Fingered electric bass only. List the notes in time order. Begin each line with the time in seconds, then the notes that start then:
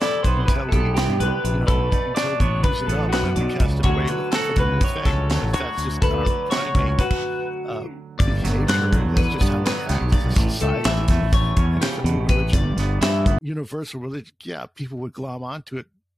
0.25 B1
0.72 B1
0.96 C2
1.08 G2
1.20 C2
1.44 A#1
1.68 B1
2.40 A1
2.88 A1
3.12 B1
3.23 F#2
3.36 B1
3.60 C#2
3.84 D2
4.56 C#2
5.05 C#2
5.30 D2
5.42 A1
5.54 D2
5.77 D2
6.03 D2
6.75 C#2
8.20 G1
8.44 G1
8.68 G2
8.93 B1
9.05 E2
9.41 G2
9.90 C#2
10.01 B1
10.24 B1
10.37 A1
10.62 C#2
10.85 A1
11.09 E2
11.21 A1
11.57 E2
12.04 E2
12.16 A1
12.53 G1
12.76 G1
13.01 G2
13.26 G1